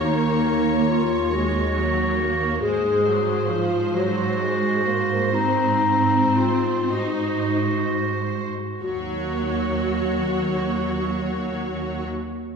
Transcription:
Already playing: D#2 A#3 C#5
0.04 D#4
0.90 F4
1.33 G#3 F#4
1.77 F#3
2.20 A#3
2.62 G#2 G#3 G#4 C5
3.07 F#3
3.51 F3
3.94 F#3 F#4
4.40 G#3
4.87 A#3
5.34 C4 D#4
6.37 F4
6.93 D#4 F#4
8.83 D#2 F#3 F#4 C#5

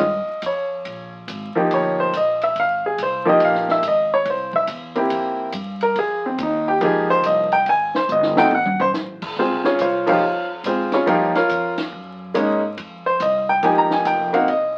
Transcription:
Already playing: D#5
0.00 G2
0.28 muted upright bass stroke
0.42 F2, kick, hi-hat pedal, ride
0.46 C#5
0.85 A#1, kick, ride
1.28 G#1, kick, hi-hat pedal, ride
1.55 F3 A#3 D#4 G4, muted upright bass stroke
1.70 G1 C#5, kick, ride
2.00 C5
2.13 A#1, kick, hi-hat pedal, ride
2.17 D#5
2.41 E5, ride
2.55 G#1, kick, ride
2.60 F5
2.86 G#4
2.98 C2, kick, hi-hat pedal, ride
3.03 C5
3.25 F3 A#3 D#4 G4 D#5
3.40 A#1, kick, ride
3.45 F5
3.55 snare
3.69 E5, snare
3.82 G#1, kick, hi-hat pedal, ride
3.88 D#5
4.14 C#5
4.25 C2, kick, ride
4.30 C5
4.53 E5, kick
4.67 E2, kick, hi-hat pedal, ride
4.95 A#3 C4 E4 G4, ride
5.10 F2, kick, ride
5.52 G2, kick, hi-hat pedal, ride
5.81 A#4, ride
5.96 F2 G#4, kick, ride
6.26 C4
6.38 D#2, kick, hi-hat pedal, ride
6.43 D#4
6.68 G4
6.81 C#2 F3 A#3 D#4 G4, kick, ride
6.85 G#4
7.10 C5
7.23 C2 D#5, kick, hi-hat pedal, ride
7.52 G5, ride
7.66 G#1 G#5, kick, ride
7.95 C5, snare
8.08 G1 D#5, hi-hat pedal
8.23 snare
8.37 A3 C4 D#4 F#4 G5, snare
8.51 G#1 F#5, high tom
8.65 mid tom
8.80 C5, floor tom
8.94 A1, snare, hi-hat pedal
9.22 kick, crash
9.36 C#2 C4 F4 G#4 C5, kick
9.52 C2
9.64 G#1 C#4 F4 G#4 C#5, snare
9.79 C2 F4 C5 C#5 F5, kick, hi-hat pedal, ride
10.06 F3 A#3 D#4 F4 G4 C5 C#5 F5, kick, crash
10.22 F2
10.64 G#2 C4 F4 G#4 C5, kick, hi-hat pedal, ride
10.92 C#4 F4 G#4 C#5, snare, ride
11.06 G2 F3 A#3 D#4 F4 G4 A#4 C#5 F5, kick, ride
11.35 F4 A#4 C#5 F5, muted upright bass stroke, snare, ride
11.49 F2, kick, hi-hat pedal, ride
11.78 snare, ride
11.92 F#2, kick
12.34 G#2 G#3 A#3 C#4 D#4, kick, hi-hat pedal, ride
12.77 F2, kick, ride
13.06 C5
13.20 C2 D#5, kick, hi-hat pedal, ride
13.49 G5
13.63 G#1 F3 A#3 D#4 G4 G#5, kick, ride
13.78 A#5
13.91 G#5, snare
14.05 F1 G5, kick, hi-hat pedal, ride
14.33 A#3 C4 D#4 F#4 F5, ride
14.48 C2 D#5, kick, ride

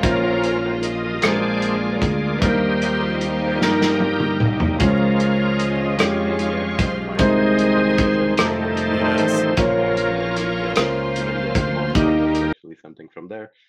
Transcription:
Already playing: F3 C#4 F4
0.01 A#1 A#2 F3 A#3 C#4 F4 A#4 C5, kick, closed hi-hat
0.11 C#5
0.43 closed hi-hat
0.83 D#5, closed hi-hat
1.22 A#1 A#2 G#3 C4 D4 F4 G#4 A#4 D5, cross-stick, closed hi-hat
1.29 D4
1.62 closed hi-hat
2.02 D2, kick, closed hi-hat
2.41 D#2 D#3 G3 A#3 D#4 G4 A#4 C5, kick, closed hi-hat
2.82 closed hi-hat
3.21 closed hi-hat
3.60 G2 F3 A#3 D#4 G4 A#4, snare
3.66 G3
3.81 snare
4.00 high tom
4.20 mid tom
4.40 C2, mid tom
4.60 floor tom
4.78 C#2 C#3 F3 G#3 C#4 F4 A#4 C#5, kick, closed hi-hat
5.20 closed hi-hat
5.59 D#5, closed hi-hat
5.98 F2 G#3 C#4 F4 G4 C#5, cross-stick, closed hi-hat
6.39 closed hi-hat
6.79 B1 C5, kick, closed hi-hat
7.17 C2 C3 D#3 G#3 C4 D#4 G#4 C5 D#5, kick, closed hi-hat
7.59 closed hi-hat
7.98 kick, closed hi-hat
8.37 F1 D#3 F3 G3 A3 C4 D#4 F4 A4 C5, cross-stick, closed hi-hat
8.77 D#4 A4 C5, closed hi-hat
9.18 A1, closed hi-hat
9.57 A#1 A#2 C#3 F3 A#3 C#4 F4 A#4 C#5, kick, closed hi-hat
9.97 closed hi-hat
10.36 cross-stick, closed hi-hat
10.76 C#2 A#3 C#4 F4 A#4 C5, cross-stick, closed hi-hat
11.16 closed hi-hat
11.55 D2, kick, closed hi-hat
11.94 D#2 D#3 G3 A#3 D#4 G4 A#4 D#5, kick, closed hi-hat
12.35 closed hi-hat

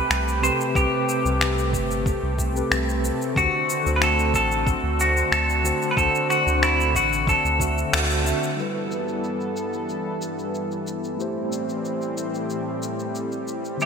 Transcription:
Already playing: C3 A3 C4 G4 B4
0.10 C2, finger snap, shaker
0.28 shaker
0.42 C3 C4 G4 B4 C5, shaker
0.61 shaker
0.75 C2 C3 C4 G4 B4, kick, shaker
1.09 shaker
1.23 C2 C3 C4 G4, shaker
1.27 B4
1.41 finger snap, shaker
1.58 shaker
1.73 G1, kick, shaker
1.91 shaker
2.06 kick, shaker
2.23 C2
2.39 kick, shaker
2.53 C3 C4 G4, shaker
2.58 B4
2.71 C2, finger snap, shaker
2.89 shaker
3.05 shaker
3.22 shaker
3.35 D2 D3 D4 F#4 C5, kick, shaker
3.70 shaker
3.83 D2 D3 D4 F#4, shaker
3.88 C5
3.96 B4
4.02 A4, finger snap, shaker
4.19 shaker
4.34 A1 A4, kick, shaker
4.51 shaker
4.67 kick, shaker
4.83 D2
5.00 F#4, shaker
5.17 shaker
5.32 D2 A4, finger snap, shaker
5.50 shaker
5.64 D3 D4 F#4 C5, shaker
5.82 shaker
5.91 B4
5.96 D2 D3 D4 F#4 A4 C5, kick, shaker
6.15 shaker
6.30 F#4, finger snap, shaker
6.44 D2 D3 D4 F#4, shaker
6.49 C5
6.63 E4, finger snap, shaker
6.80 shaker
6.95 A1 F#4, kick, shaker
7.13 shaker
7.27 A4, kick, shaker
7.44 D2, shaker
7.59 D3 D4 F#4 E5, kick, shaker
7.78 shaker
7.93 D2, finger snap, shaker
8.11 shaker
8.24 D3 D4 F#4 E5, shaker
8.43 shaker
8.56 G2 E3 G3 B3 E4 A4, shaker
8.60 B4
8.91 shaker
9.08 shaker
9.24 shaker
9.41 shaker
9.57 shaker
9.73 shaker
9.89 shaker
10.22 shaker
10.39 shaker
10.54 shaker
10.71 shaker
10.87 shaker
11.04 shaker
11.17 A2 G3 A3 C4 E4 G4, shaker
11.21 C5
11.52 shaker
11.69 shaker
11.85 shaker
12.02 shaker
12.18 shaker
12.34 shaker
12.50 shaker
12.83 shaker
12.99 shaker
13.15 shaker
13.32 shaker
13.48 shaker
13.65 shaker
13.77 D2 C3 D3 G3 C4 E4, shaker
13.82 G4 E5

